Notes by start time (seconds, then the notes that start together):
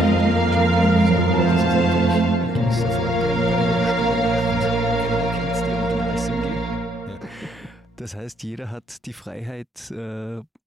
Already playing: F2 F3 C4 D#4 A#4 C5 D#5 F5
0.01 G#3
0.23 A#3 A#4 F5
0.79 G#3
1.08 F#3
1.17 F3
1.22 C4
1.26 D#4
1.31 F#4 A5
1.35 F2 A3 C5 F5
2.53 A#1 A#2 A#3 A#4 C#5 F5
2.62 A#3
2.69 C#4
2.76 F4
2.83 C#5